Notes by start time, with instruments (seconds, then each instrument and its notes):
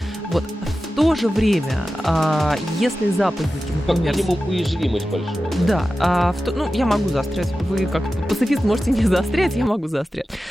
Already playing: synth texture G#3 G#4, analog synth pad G#3 C#4 G#4 C#5, riser
0.14 closed hi-hat
0.24 low woodblock
0.32 kick, snare
0.49 closed hi-hat
0.66 kick, snare
0.84 snare, closed hi-hat
1.01 kick, snare
1.11 low woodblock
1.18 snare, closed hi-hat
1.28 low woodblock
1.36 kick, snare
1.53 snare, closed hi-hat
1.63 low woodblock, shaker
1.70 kick, snare
1.87 snare, closed hi-hat
1.98 low woodblock, shaker
2.05 kick, snare
2.15 snare
2.22 snare, closed hi-hat, shaker
2.33 snare
2.40 kick, snare, shaker
2.50 snare, low woodblock
2.57 snare, closed hi-hat
2.67 snare, low woodblock
3.27 high tom
3.37 snare
3.43 detuned saw bass C#2, analog synth pad G#3, kick, crash, impact
3.61 closed hi-hat
3.72 analog synth pad C#4, shaker
3.89 low woodblock
3.96 closed hi-hat
4.06 low woodblock
4.13 analog synth pad C#5, snare
4.31 closed hi-hat
4.41 low woodblock
4.48 detuned saw bass G#2
4.59 closed hi-hat
4.65 kick, closed hi-hat
4.75 low woodblock
4.83 kick
5.00 closed hi-hat
5.10 shaker
5.28 low woodblock
5.35 detuned saw bass E2, closed hi-hat
5.45 low woodblock
5.52 detuned saw bass D#2, snare
5.62 shaker
5.69 detuned saw bass C#2, closed hi-hat
5.79 kick, snare, low woodblock
5.97 closed hi-hat
6.04 kick, closed hi-hat
6.14 shaker
6.21 kick
6.39 closed hi-hat
6.49 shaker
6.66 low woodblock
6.73 closed hi-hat
6.84 low woodblock
6.91 snare
7.08 detuned saw bass B1, closed hi-hat
7.19 low woodblock
7.36 closed hi-hat
7.43 detuned saw bass D#2, kick, closed hi-hat
7.54 low woodblock
7.60 detuned saw bass C#2, kick
7.78 closed hi-hat
7.88 shaker
8.05 low woodblock
8.12 detuned saw bass E2, kick, closed hi-hat
8.22 low woodblock
8.29 snare
8.40 shaker
8.47 closed hi-hat
8.57 kick, snare, low woodblock
8.64 detuned saw bass C#2
8.75 closed hi-hat
8.81 detuned saw bass G#1, kick, closed hi-hat
8.92 shaker
8.99 detuned saw bass C#2, kick
9.16 closed hi-hat
9.27 shaker
9.44 low woodblock
9.51 closed hi-hat
9.61 low woodblock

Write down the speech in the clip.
Вот в то же время, а, если западники, например... Как минимум уязвимость большая. Да, да а в то, ну, я могу заострять. Вы как пацифист можете не заострять, я могу заострять.